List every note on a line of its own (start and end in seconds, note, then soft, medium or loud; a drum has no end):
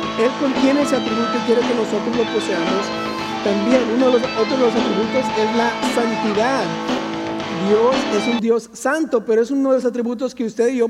0.00 0.23 A1 medium
0.00 1.07 A2 medium
0.00 1.08 E3 medium
0.00 0.28 C#5 medium
0.00 kick loud
0.00 open hi-hat medium
0.05 1.10 A3 loud
0.28 0.48 A1 medium
0.28 open hi-hat medium
0.44 snare soft
0.54 0.75 A1 medium
0.54 0.69 A4 medium
0.54 snare loud
0.54 open hi-hat medium
0.69 0.82 C5 medium
0.82 1.02 A1 medium
0.82 0.94 E5 medium
0.82 kick medium
0.82 open hi-hat medium
0.94 1.06 G5 medium
0.94 kick medium
1.07 1.28 A1 medium
1.07 2.12 A2 medium
1.07 2.13 E3 medium
1.07 2.15 A3 medium
1.07 1.33 E5 medium
1.07 kick medium
1.07 open hi-hat medium
1.33 1.54 A1 medium
1.33 1.59 A4 medium
1.33 open hi-hat medium
1.61 1.81 D2 medium
1.61 snare loud
1.61 open hi-hat medium
1.87 2.07 E2 medium
1.87 open hi-hat soft
2.12 2.53 A1 medium
2.12 3.18 A2 medium
2.12 3.19 E3 medium
2.12 3.21 A3 loud
2.12 2.27 A5 loud
2.12 kick loud
2.12 open hi-hat medium
2.27 2.39 G5 medium
2.39 2.52 A5 medium
2.39 open hi-hat medium
2.53 2.68 G5 medium
2.53 snare soft
2.66 3.06 A1 medium
2.66 2.80 E5 loud
2.66 snare medium
2.66 open hi-hat medium
2.80 2.92 C5 medium
2.92 3.06 E5 medium
2.92 kick medium
2.92 open hi-hat medium
3.05 3.18 C5 medium
3.05 kick medium
3.18 3.38 G1 medium
3.18 4.23 A2 medium
3.18 4.25 E3 medium
3.18 4.26 A3 medium
3.18 3.33 A4 medium
3.18 kick medium
3.18 open hi-hat medium
3.33 3.45 G4 medium
3.44 3.64 G1 medium
3.44 3.70 E4 medium
3.44 open hi-hat medium
3.70 3.90 G2 medium
3.70 snare loud
3.70 open hi-hat medium
3.95 4.16 A1 medium
3.95 open hi-hat medium
4.00 4.13 A5 loud
4.13 4.24 G5 medium
4.23 4.44 A1 medium
4.23 5.29 A2 medium
4.23 5.30 E3 loud
4.23 5.31 A3 loud
4.23 4.37 E5 medium
4.23 kick loud
4.23 open hi-hat medium
4.39 4.51 C5 medium
4.48 4.69 A1 medium
4.48 4.64 A4 medium
4.48 open hi-hat medium
4.64 4.76 G4 medium
4.75 4.95 A1 medium
4.75 6.31 A4 loud
4.75 snare loud
4.75 open hi-hat medium
5.03 5.23 A1 medium
5.03 kick medium
5.03 open hi-hat soft
5.16 kick medium
5.29 5.49 A1 loud
5.29 6.34 A2 medium
5.29 6.35 E3 medium
5.29 6.36 A3 medium
5.29 kick medium
5.29 open hi-hat medium
5.54 5.75 A1 medium
5.54 open hi-hat medium
5.82 6.02 D2 medium
5.82 snare loud
5.82 open hi-hat medium
6.09 6.29 E2 medium
6.09 open hi-hat medium
6.34 6.75 A1 medium
6.34 7.39 A2 medium
6.34 7.42 E3 medium
6.34 7.43 A3 loud
6.34 kick loud
6.34 open hi-hat medium
6.61 open hi-hat medium
6.86 7.27 A1 medium
6.86 snare loud
6.86 open hi-hat medium
7.14 kick medium
7.14 open hi-hat medium
7.27 kick medium
7.40 7.60 G1 loud
7.40 8.39 A2 medium
7.40 8.39 E3 medium
7.40 8.39 A3 medium
7.40 kick medium
7.40 open hi-hat medium
7.66 7.86 G1 medium
7.66 open hi-hat medium
7.92 8.12 G2 loud
7.92 8.05 A5 loud
7.92 snare loud
7.92 open hi-hat medium
8.05 8.18 E5 medium
8.18 8.39 A1 medium
8.18 8.32 G5 medium
8.18 open hi-hat medium
8.32 8.39 A5 loud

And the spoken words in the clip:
Él contiene ese atributo y quiere que nosotros lo poseamos también. Uno de los otros de los atributos es la santidad. Dios es un Dios santo, pero es uno de los atributos que usted y yo